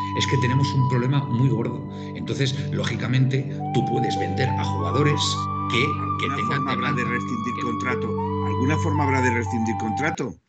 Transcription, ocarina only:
0.00 1.56 B5 medium
3.60 4.49 G5 medium
4.47 4.66 A5 medium
4.64 4.81 B5 medium
4.79 4.93 C#6 medium
4.92 5.03 D6 medium
5.02 5.14 C#6 medium
5.13 5.26 B5 medium
5.25 5.38 C#6 medium
5.36 5.92 D6 medium
5.92 6.08 D#6 medium
6.08 6.24 D6 medium
6.24 6.39 D#6 medium
6.39 6.97 D6 medium
6.95 7.91 C#6 medium
8.17 8.97 B5 medium
8.95 9.48 A5 medium
9.46 10.15 G5 medium

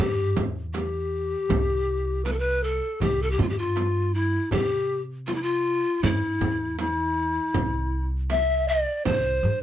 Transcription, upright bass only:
0.00 0.31 G2 medium
0.37 1.34 E2 medium
1.50 2.79 C2 medium
3.02 3.34 C2 medium
3.39 4.36 G2 medium
4.52 5.82 C3 medium
6.03 6.36 G2 medium
6.41 7.38 E2 medium
7.55 8.84 C2 medium
9.06 9.38 C2 medium
9.43 9.63 G2 medium

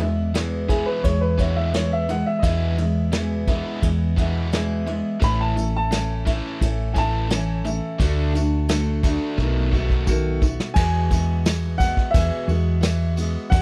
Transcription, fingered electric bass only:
0.00 0.83 E2 medium
1.04 2.22 E2 medium
2.43 3.62 E2 medium
3.83 5.01 E2 medium
5.21 6.40 A1 loud
6.61 7.79 A1 loud
8.00 9.17 D2 loud
9.38 10.55 B1 medium
10.76 11.93 E2 loud
12.15 12.29 E2 medium
12.48 13.36 E2 loud
13.51 13.62 E2 loud

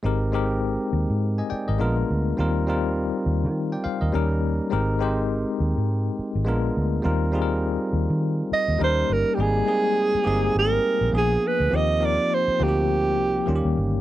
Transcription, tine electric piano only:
0.03 0.24 G#3 medium
0.03 0.25 C4 medium
0.03 0.25 D#4 medium
0.03 0.26 G4 medium
0.03 0.26 A#4 medium
0.32 1.11 G#3 medium
0.32 1.11 C4 medium
0.32 1.11 D#4 medium
0.32 1.12 G4 medium
0.32 1.12 A#4 medium
1.38 1.50 D#5 soft
1.38 1.50 G#5 medium
1.50 1.66 D5 medium
1.50 1.66 G5 medium
1.68 1.80 A#4 soft
1.68 1.95 D#5 medium
1.78 2.27 G#3 medium
1.78 2.28 B3 medium
1.78 2.28 D4 medium
1.78 2.29 F4 medium
1.78 2.29 A#4 medium
2.37 2.58 G3 medium
2.37 2.59 C4 medium
2.37 2.59 D#4 medium
2.37 2.59 F4 medium
2.37 2.60 A#4 medium
2.67 3.45 G3 medium
2.67 3.45 C4 medium
2.67 3.45 D#4 medium
2.67 3.46 F4 medium
2.67 3.27 A#4 medium
3.72 3.84 D5 soft
3.72 3.84 G5 medium
3.84 4.00 C5 medium
3.84 4.00 F5 medium
4.01 4.14 A#4 soft
4.01 4.29 D#5 medium
4.12 4.61 G3 medium
4.12 4.61 A#3 medium
4.12 4.62 C#4 medium
4.12 4.62 D#4 medium
4.12 4.63 A#4 medium
4.70 4.91 G#3 medium
4.70 4.92 C4 medium
4.70 4.92 D#4 medium
4.70 4.93 G4 medium
4.70 4.93 A#4 medium
4.99 5.78 G#3 medium
4.99 5.78 C4 medium
4.99 5.78 D#4 medium
4.99 5.79 G4 medium
4.99 5.79 C5 medium
6.45 6.94 G#3 medium
6.45 6.95 B3 medium
6.45 6.95 D4 medium
6.45 6.96 F4 medium
6.45 6.96 A#4 medium
7.02 7.24 G3 medium
7.02 7.25 C4 medium
7.02 7.25 D#4 medium
7.02 7.25 F4 medium
7.02 7.26 A#4 medium
7.32 8.11 G3 medium
7.32 8.11 C4 medium
7.32 8.12 D#4 medium
7.32 8.12 F4 medium
7.32 7.42 G#4 medium
7.42 8.16 A#4 medium
8.78 9.28 G3 medium
8.78 9.28 A#3 medium
8.78 9.29 C#4 medium
8.78 9.29 D#4 medium
8.78 9.29 A#4 medium
9.37 9.58 G3 medium
9.37 9.59 A#3 medium
9.37 9.59 C4 medium
9.37 9.60 D#4 medium
9.37 9.60 G#4 medium
9.65 10.06 G#3 medium
9.65 10.06 A#3 medium
9.65 10.07 C4 medium
9.65 10.07 D#4 medium
9.65 10.07 G#4 medium
10.24 11.03 A#3 medium
10.24 11.04 C4 medium
10.24 11.04 D#4 medium
10.24 11.03 G4 medium
10.24 11.04 G#4 medium
11.12 11.61 F3 medium
11.12 11.62 A#3 medium
11.12 11.62 B3 medium
11.12 11.63 D4 medium
11.12 11.63 G#4 medium
11.70 11.92 F3 medium
11.70 11.92 A#3 medium
11.70 11.92 C4 medium
11.70 11.93 D#4 medium
11.70 11.93 G4 medium
12.00 12.40 F3 medium
12.00 12.40 A#3 medium
12.00 12.40 C4 medium
12.00 12.41 D#4 medium
12.00 12.41 A#4 medium
12.59 13.37 F3 medium
12.59 13.37 A#3 medium
12.59 13.38 C4 medium
12.59 13.38 D#4 medium
12.59 12.68 F#4 medium
12.68 13.42 G4 medium
13.46 13.95 D#3 medium
13.46 13.96 G3 medium
13.46 13.96 A#3 medium
13.46 13.96 C#4 medium
13.46 13.56 F4 medium
13.56 14.00 G4 medium

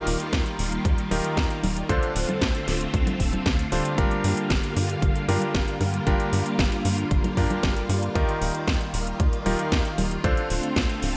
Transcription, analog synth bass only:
0.07 0.17 D#1 medium
0.33 0.43 D#2 medium
0.59 0.79 D#1 medium
0.85 0.95 D#2 medium
1.11 1.21 D#1 medium
1.37 1.47 D#2 medium
1.63 1.83 D#1 medium
1.89 1.99 D2 medium
2.15 2.25 D1 medium
2.42 2.52 D2 medium
2.68 2.88 D1 medium
2.94 3.04 D2 medium
3.20 3.40 D1 medium
3.46 3.66 D2 loud
3.72 3.82 D1 medium
3.98 4.08 G1 loud
4.24 4.34 G2 medium
4.50 4.60 G1 medium
4.76 4.96 G2 medium
5.02 5.12 G1 medium
5.29 5.39 G2 loud
5.55 5.65 G1 medium
5.81 6.01 G2 medium
6.07 6.17 G1 loud
6.33 6.43 G2 medium
6.59 6.69 G1 medium
6.85 7.05 G2 medium
7.11 7.21 G1 medium
7.37 7.47 G2 medium
7.63 7.83 G1 medium
7.89 8.09 G2 medium
8.15 8.25 D#2 medium
8.41 8.52 D#1 loud
8.68 8.78 D#2 medium
8.94 9.14 D#1 medium
9.20 9.30 D#2 medium
9.46 9.56 D#1 loud
9.72 9.82 D#2 medium
9.98 10.18 D#1 medium
10.24 10.34 D2 loud
10.50 10.60 D1 medium
10.76 10.86 D2 medium
11.03 11.16 D1 medium

